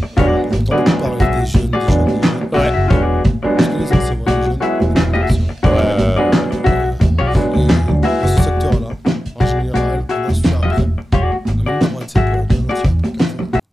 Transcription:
0.03 muted clean electric guitar stroke
0.17 E1 F#3 G#3 B3 D4 F#4 G#4 D5, kick, closed hi-hat, low conga
0.37 muted clean electric guitar stroke
0.51 G#1, muted clean electric guitar stroke, closed hi-hat, high conga
0.71 F#3 G3 B3 D4 F#4 G#4 D5
0.78 G#3
0.85 snare, clap, closed hi-hat, muted conga, high conga
1.06 muted clean electric guitar stroke, muted fingered electric bass stroke
1.20 B1 F#4 G#4 E5, kick, closed hi-hat, low conga
1.40 muted clean electric guitar stroke
1.54 B1, muted clean electric guitar stroke, kick, closed hi-hat, muted conga, high conga
1.73 F#4 G#4 D5, muted conga
1.87 E2 F#3 G#3 B3 D4, muted clean electric guitar stroke, kick, closed hi-hat
2.07 muted clean electric guitar stroke, closed hi-hat, high conga
2.23 muted clean electric guitar stroke, snare, clap, closed hi-hat
2.41 muted clean electric guitar stroke, high conga
2.54 B1 F#4 G#4 E5, open hi-hat, high conga
2.74 F#1 F#4 G#4 E5
2.88 E1 F#3 G#3 B3 D4 F4 G4 C#5, kick, closed hi-hat, muted conga, low conga
3.02 F#4 G#4 D5
3.24 kick, closed hi-hat, high conga
3.43 F#3 G#3 B3 D4, muted clean electric guitar stroke, muted fingered electric bass stroke
3.57 muted clean electric guitar stroke, snare, clap, closed hi-hat, high conga
3.79 muted fingered electric bass stroke, muted conga
3.91 B1 F#4 G#4 D5, kick, closed hi-hat, low conga
4.12 muted clean electric guitar stroke
4.27 B1 F#4 G#4 D5, closed hi-hat, high conga
4.46 muted clean electric guitar stroke, muted conga
4.60 F#3 G#3 B3 E4 F#4 G#4 E5, closed hi-hat
4.80 E1, muted clean electric guitar stroke, closed hi-hat, high conga
4.95 E1, muted clean electric guitar stroke, snare, clap, closed hi-hat, muted conga
5.14 F#4 G#4 E5, high conga
5.30 E1, muted clean electric guitar stroke, kick, open hi-hat, high conga
5.49 muted clean electric guitar stroke
5.63 E1 F#3 G#3 B3 D4 F#4 G#4 D5, kick, closed hi-hat, muted conga, low conga
5.82 muted clean electric guitar stroke, muted conga
5.97 G#1, muted clean electric guitar stroke, closed hi-hat, high conga
6.16 F#3 G#3 B3 D4 F#4 G#4 D5
6.32 snare, clap, closed hi-hat, muted conga, high conga
6.51 muted clean electric guitar stroke, muted fingered electric bass stroke, closed hi-hat, muted conga
6.64 B1 F#4 G#4 E5, kick, closed hi-hat, low conga
6.84 muted clean electric guitar stroke
7.00 E2, muted clean electric guitar stroke, kick, closed hi-hat, muted conga, high conga
7.19 B1 F#4 G#4 D5
7.34 F#3 G#3 B3 D4, muted clean electric guitar stroke, kick, closed hi-hat
7.54 D2, muted clean electric guitar stroke, high conga
7.69 E2 G#4, muted clean electric guitar stroke, snare, clap, closed hi-hat, muted conga
7.88 D2 F#3 D4, muted clean electric guitar stroke, muted conga, high conga, low conga
8.03 G#3 E4 F#4 G#4 B4 E5, open hi-hat, high conga
8.22 F#1 F#4 G#4 E5
8.37 E1 F#4 G#4 D5, kick, closed hi-hat, muted conga, low conga
8.57 muted conga
8.70 kick, closed hi-hat, high conga
8.90 muted clean electric guitar stroke, muted fingered electric bass stroke
9.05 muted clean electric guitar stroke, snare, closed hi-hat, muted conga, high conga
9.26 muted fingered electric bass stroke, closed hi-hat
9.40 B1 F#4 G#4 D5, kick, closed hi-hat, low conga
9.59 muted clean electric guitar stroke
9.74 B1 F#4 G#4 D5, closed hi-hat, high conga
9.94 muted clean electric guitar stroke
10.09 F#4 G#4 E5, closed hi-hat
10.28 E1, muted clean electric guitar stroke, closed hi-hat, high conga
10.44 E1, muted clean electric guitar stroke, snare, closed hi-hat
10.63 F#4 G#4 E5, high conga, low conga
10.77 E1, muted clean electric guitar stroke, kick, closed hi-hat, high conga
10.98 muted clean electric guitar stroke
11.12 E1 F#4 G#4 D5, kick, closed hi-hat, muted conga, low conga
11.32 muted clean electric guitar stroke, muted conga
11.45 G#1, muted clean electric guitar stroke, closed hi-hat, high conga
11.66 F#4 G#4 D5
11.81 muted clean electric guitar stroke, snare, closed hi-hat, muted conga, high conga
12.00 muted clean electric guitar stroke, closed hi-hat
12.15 G#1 F#4 G#4 E5, kick, closed hi-hat, low conga
12.34 muted clean electric guitar stroke
12.50 B1, muted clean electric guitar stroke, kick, closed hi-hat, muted conga, high conga
12.69 F#4 G#4 D5, muted conga
12.84 E2, muted clean electric guitar stroke, kick, closed hi-hat
13.04 muted clean electric guitar stroke, closed hi-hat, high conga
13.19 muted clean electric guitar stroke, snare, closed hi-hat
13.39 muted clean electric guitar stroke, high conga, low conga
13.53 B1 F#4 G#4 E5, closed hi-hat, high conga

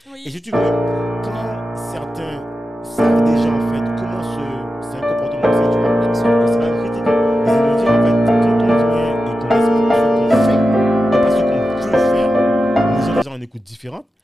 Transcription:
0.53 A#1 A#2 A#3 A4 D5
2.98 A#1 A#2 A#3 A4 D5
5.02 D5
5.43 A#1 A#2 A#3 A4 C5 D5
5.84 A#3 A4 D5
6.24 A#3 A#4 D5
7.06 A#3 A4 D5
7.47 A#3 A#4 E5
7.86 A#1 A#2 D5
8.28 A#3 A4 F5
8.68 A#3 A4 D5
9.50 A#3 A4 F5
9.90 A#3 A4 D5 F5
10.30 A1 A2 C4 F4 D5 E5
10.73 C4 F4 G4
11.12 C4 F4 D5
11.93 C4 F4 C5 D5
12.35 C4 F4 D5
12.76 A1 A2 F5
13.16 C4 F4 D5

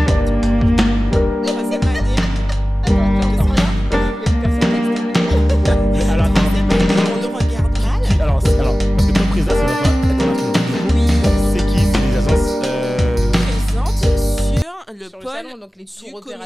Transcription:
Already playing: D4
0.06 G1 G3 A#3 D4, kick, closed hi-hat
0.11 D5
0.42 G1, closed hi-hat
0.61 kick
0.78 snare, closed hi-hat
1.11 F1 G3 A#3 D4, kick, closed hi-hat
1.16 A#4
1.48 closed hi-hat
1.82 kick, closed hi-hat
2.00 G1
2.17 snare, closed hi-hat
2.36 closed hi-hat
2.52 closed hi-hat
2.85 G1 G3 A#3 D4, kick, closed hi-hat
2.90 A#4
3.21 G1, closed hi-hat
3.40 kick
3.57 snare, closed hi-hat
3.90 F1 G3 A#3 D4 A#4, closed hi-hat
4.26 A#3, kick, closed hi-hat
4.45 kick
4.60 G3 A#3 D4 A#4, snare, closed hi-hat
4.96 closed hi-hat
5.14 A#3 D4 G4 A#4, snare, closed hi-hat
5.30 D2 G#3
5.50 closed hi-hat
5.63 G1 G3 A#3 D4, kick, closed hi-hat
5.68 D5
6.00 G1, closed hi-hat
6.19 kick
6.35 snare, closed hi-hat
6.69 F1 G3 A#3 D4, snare, closed hi-hat
6.74 A#4
6.80 snare, closed hi-hat
6.89 snare, closed hi-hat
6.97 snare, closed hi-hat
7.06 closed hi-hat
7.40 kick, closed hi-hat
7.59 G1, kick
7.75 closed hi-hat
8.10 kick, closed hi-hat
8.29 kick
8.43 G1 G3 A#3 D4, kick, closed hi-hat, tambourine
8.47 G3 A#4
8.64 tambourine
8.79 G1, closed hi-hat
8.99 kick, tambourine
9.15 snare, closed hi-hat, tambourine
9.34 tambourine
9.48 F1 G3 A#3 D4 A#4, closed hi-hat
9.68 tambourine
9.84 C4, kick, closed hi-hat, tambourine
10.02 kick, tambourine
10.18 G3 A#3 D4 A#4, snare, closed hi-hat
10.38 closed hi-hat, tambourine
10.54 snare, closed hi-hat, tambourine
10.71 G3 A#3 D4 A#4, snare, tambourine
10.85 D2 C4
10.89 A#3, closed hi-hat
11.07 snare, tambourine
11.22 G1 G3 A#3 D4, kick, closed hi-hat, tambourine
11.26 D5
11.42 tambourine
11.59 G1, closed hi-hat
11.77 kick, tambourine
11.94 snare, closed hi-hat, tambourine
12.12 tambourine
12.26 F1 G3 A#3 D4, kick, closed hi-hat
12.31 A#4
12.48 tambourine
12.64 closed hi-hat, tambourine
12.83 tambourine
12.99 kick, closed hi-hat
13.17 G1, tambourine
13.33 snare, closed hi-hat, tambourine
13.52 closed hi-hat, tambourine
13.68 closed hi-hat
13.86 tambourine
14.01 G1 G3 A#3 D4, kick, closed hi-hat, tambourine
14.06 A#4
14.22 tambourine
14.38 G1, closed hi-hat
14.57 kick, tambourine

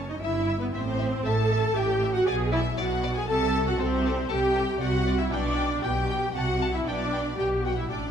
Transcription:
Already playing: F#1 F#2
0.09 D#4 D#5
0.20 G1 G2 E4 E5
0.49 E5
0.60 B3 B4
0.73 A1 A2 C4 C5 E5
0.98 E5
1.24 A1 A2 A4 E5 A5
1.51 E5
1.75 A1 A2 G4 E5 G5
2.02 E5
2.14 F#4 F#5
2.26 B1 B2 G#4 D5 G#5
2.52 E4 D5 E5
2.78 B1 B2 F#4 D5 F#5
3.03 D5
3.16 G#4 G#5
3.27 C2 C3 A4 A5
3.53 A4
3.67 F#4 F#5
3.79 C2 C3 C4 A4 C5
4.06 A4
4.29 C2 C3 G4 A4 G5
4.55 A4
4.80 C2 C3 F#4 D5 F#5
5.06 D5
5.19 E4 E5
5.32 B1 B2 D4 D5 G5
5.57 G5
5.83 B1 B2 G4 G5
6.09 G5
6.33 C2 C3 F#4 F#5 A5
6.61 A5
6.73 E4 E5
6.85 B1 B2 D4 D5 G5
7.13 G5
7.37 B1 B2 G4 G5
7.63 F#4 F#5 G5
7.77 E4 E5
7.90 A1 A2 D4 D5 G5

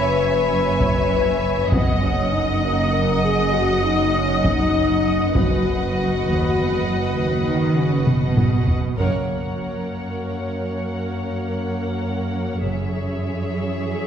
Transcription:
Already playing: F#1 F#2 B4 C#5 E5 G#5
0.80 taiko
1.71 F#1 F#2 B3 D#5 F#5, taiko
2.02 C#4
2.33 D#4
2.64 A#3
2.93 A#4
3.24 G#4
3.54 F#4
3.84 D#4
4.14 C#4
4.45 D#4, taiko
5.34 F#1 F#2 F#4 B4 D#5 F#5, taiko
6.26 D#2
6.56 E2
6.87 F#2
7.16 D#2
7.47 D#3
7.77 C#3
8.07 B2, taiko mid
8.37 taiko low-mid
8.67 taiko low
8.98 F#1 F#2 F#3 A#3 A#4 C#5 F#5, taiko
12.62 F#1 F#2 E3 C#4 G#4 C#5 E5

